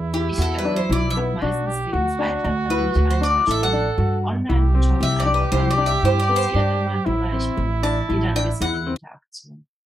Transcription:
Already playing: E2 E4
0.14 E4 G4
0.38 E2 F#4 A4
0.59 B4
0.65 D4
0.76 C5
0.89 B1 E4 D5
1.10 E5
1.17 B3
1.41 B1 D4 F#4
1.67 G4
1.93 D2 F#4
2.19 D4
2.44 D2
2.70 E4 B4
2.95 D2 F#4
3.10 C5
3.21 D4 D5
3.47 A1 E4 A4 E5
3.63 F#5
3.73 D4
3.98 G2 F#4
4.49 C2 E4 G4
4.75 C4
5.01 C2 E5
5.20 D5
5.25 D4
5.34 B4
5.52 C2 E4 C5
5.71 D5
5.77 D4
5.86 E5
6.03 G2 E4 C5
6.20 D5
6.29 B3
6.36 C5
6.54 G2 D4
7.06 A1 E4
7.32 C4
7.57 A1
7.83 D4 A5
8.09 A1 E4
8.36 D4 G5
8.61 E2 E4 F#5
8.87 C4

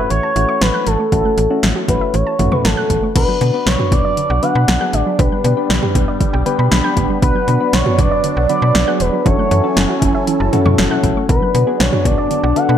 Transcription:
Already playing: A3 C#4 E4 F#4
0.10 A1 E3 C#5, closed hi-hat
0.23 A5
0.36 A1 E3 A3 C#4 E4 F#4, closed hi-hat
0.49 C#6
0.61 A1 E3 B4, snare, closed hi-hat
0.74 F#6
0.87 G#1 E3 A4, closed hi-hat
0.99 A3
1.12 A1 E3 A3 C#4 E4 F#4 A4, kick, closed hi-hat
1.25 A3
1.38 A1 E3, closed hi-hat
1.50 A3 C#4 E4 F#4
1.63 A1 E3, snare, closed hi-hat
1.76 F#4
1.88 A1 E3 A3 C#4 E4 F#4 B4, kick, closed hi-hat
2.01 E5
2.14 A1 E3 C#5, closed hi-hat
2.27 A5
2.39 A1 E3 A3 C#4 E4 F#4, closed hi-hat, mid tom
2.52 B4 C#6, mid tom
2.65 A1 E3 A4, snare, closed hi-hat
2.77 F#6
2.90 A1 E3, kick, closed hi-hat
3.03 A3
3.15 B1 D3 F#3 B3 D4 F#4 B4, kick, closed hi-hat, crash
3.28 F#3
3.41 B2 D3 B3 D4 F#4 B4, closed hi-hat
3.54 B3 D4 F#4 B4
3.66 B1 D3 C#5, snare, closed hi-hat
3.79 F#4, mid tom
3.92 B1 D3 D5, kick, closed hi-hat
4.05 D5
4.17 D3, closed hi-hat
4.30 B1 F#5
4.43 D3 B3 D4 F#4 B4 F#5, closed hi-hat
4.55 B2 B5
4.68 B1 D3, snare, closed hi-hat
4.81 B3 D4 F#4 G#4 F#6
4.93 A1 D3 D5, closed hi-hat
5.06 F#3
5.19 B1 D3 G3 B3 D4 G4 B4, kick, closed hi-hat
5.32 G3
5.44 B2 D3 B3 D4 G4 B4, closed hi-hat
5.57 B3 D4 G4 B4
5.70 B1 D3, snare, closed hi-hat
5.83 G4, mid tom
5.95 B1 D3, kick, closed hi-hat
6.08 D5
6.21 D3, kick, closed hi-hat
6.33 B1 G5
6.46 D3 B3 D4 G4 B4 G5, closed hi-hat
6.59 B2 B5
6.71 B1 D3 B5, snare, closed hi-hat
6.84 B3 D4 G4 B4 G6
6.97 A1 D3, kick, closed hi-hat
7.10 G3
7.22 B1 D3 F#3 B3 D4 F#4 B4, kick, closed hi-hat
7.35 F#3
7.48 B2 D3 B3 D4 F#4 B4, closed hi-hat
7.60 B3 D4 F#4 B4
7.73 B1 D3 C#5, snare, closed hi-hat
7.86 F#4, mid tom
7.98 B1 D3 D5, kick, closed hi-hat
8.11 D5
8.24 D3, closed hi-hat
8.37 B1 F#5
8.49 D3 B3 D4 F#4 B4 D5, closed hi-hat
8.62 B2 B5
8.75 B1 D3, snare, closed hi-hat
8.87 B3 D4 F#4 G#4 F#6
9.00 E1 D3 B4, closed hi-hat
9.13 F#3
9.26 F#1 E3 C#4 E4 F#4 A4 C#5 G#5, kick, closed hi-hat
9.38 A3
9.51 F#2 E3 C#4 E4 F#4 A4, closed hi-hat
9.64 C#4 E4 F#4 A4
9.77 F#1 E3, snare, closed hi-hat
9.89 F#4
10.02 F#1 E3, kick, closed hi-hat
10.15 E5
10.27 E3, closed hi-hat
10.40 F#1 A5
10.53 E3 C#4 E4 F#4 A4, closed hi-hat, mid tom
10.65 F#2 C#6, mid tom
10.78 F#1 E3, snare, closed hi-hat
10.91 C#4 E4 F#4 A4 F#6
11.03 A1 E3, kick, closed hi-hat
11.16 A3
11.29 B1 D3 B3 D4 F#4 B4, kick, closed hi-hat
11.42 F#3
11.54 B2 D3 B3 D4 F#4 B4, closed hi-hat
11.67 B3 D4 F#4 G#4
11.80 B1 D3 C#5, snare, closed hi-hat
11.93 F#4, mid tom
12.05 B1 D3 D5, kick, closed hi-hat
12.18 D5
12.31 D3, closed hi-hat
12.43 B1 F#5
12.56 D3 B3 D4 F#4 A4 F#5, closed hi-hat
12.69 B2 B5

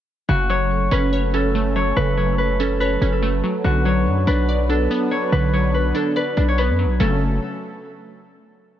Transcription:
0.29 F#1 C#3 F#3 A3 C#4 F#4 A4
0.50 F#3 C#5
0.91 F#1 C#4 B4
1.13 C#5
1.34 C#4 A4
1.55 A3
1.76 F#3 C#5
1.96 F#1 C#3 B4
2.18 F#3 C#5
2.38 B4
2.60 C#4 A4
2.80 B4 C#5
3.01 F#1 C#4
3.12 A4
3.22 A3
3.44 F#3
3.64 B1 D3 B3 D4 F#4 B4
3.85 F#3 C#5
4.06 F#2
4.27 B1 D4 B4
4.49 D5
4.69 D4 A4
4.91 B3
5.11 F#3 C#5
5.32 B1 D3 B4
5.53 F#3 C#5
5.74 B4
5.95 D4 A4
6.16 B4 D5
6.37 B1 D4
6.48 C#5
6.58 B3 B4
6.69 F#2
6.79 F#3
6.85 B1
7.00 F#1 C#3 F#3 A3 C#4 A4

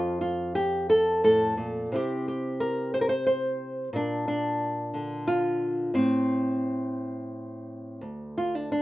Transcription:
Already playing: F2 F4
0.21 F4
0.55 G4
0.90 A4
1.24 A2 A4
1.57 A#2
1.92 C3 C4 E4 G4
2.28 G4
2.60 A#4
2.94 C5
3.01 A#4
3.09 C5
3.27 C5
3.93 A#2 D4
4.28 D4
4.94 D3
5.27 F4
5.94 A2 C4
8.01 D2
8.38 F4
8.55 D4
8.72 D4

